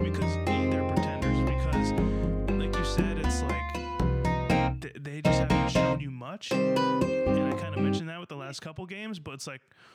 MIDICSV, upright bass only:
0, 0, Header, 1, 2, 480
1, 0, Start_track
1, 0, Key_signature, -3, "minor"
1, 0, Tempo, 503778
1, 444, Time_signature, 4, 2, 24, 8
1, 7637, End_track
2, 0, Start_track
2, 0, Title_t, "Upright bass"
2, 0, Program_c, 0, 32
2, 0, Note_on_c, 0, 41, 81
2, 1101, Note_off_c, 0, 41, 0
2, 1157, Note_on_c, 0, 36, 86
2, 1607, Note_off_c, 0, 36, 0
2, 1638, Note_on_c, 0, 32, 69
2, 1865, Note_off_c, 0, 32, 0
2, 1879, Note_on_c, 0, 31, 85
2, 3021, Note_off_c, 0, 31, 0
2, 3082, Note_on_c, 0, 38, 87
2, 3766, Note_off_c, 0, 38, 0
2, 3803, Note_on_c, 0, 36, 83
2, 4251, Note_off_c, 0, 36, 0
2, 4281, Note_on_c, 0, 36, 83
2, 4462, Note_off_c, 0, 36, 0
2, 4998, Note_on_c, 0, 36, 90
2, 5180, Note_off_c, 0, 36, 0
2, 5240, Note_on_c, 0, 36, 77
2, 5421, Note_off_c, 0, 36, 0
2, 5476, Note_on_c, 0, 36, 80
2, 5659, Note_off_c, 0, 36, 0
2, 6915, Note_on_c, 0, 43, 79
2, 7601, Note_off_c, 0, 43, 0
2, 7637, End_track
0, 0, End_of_file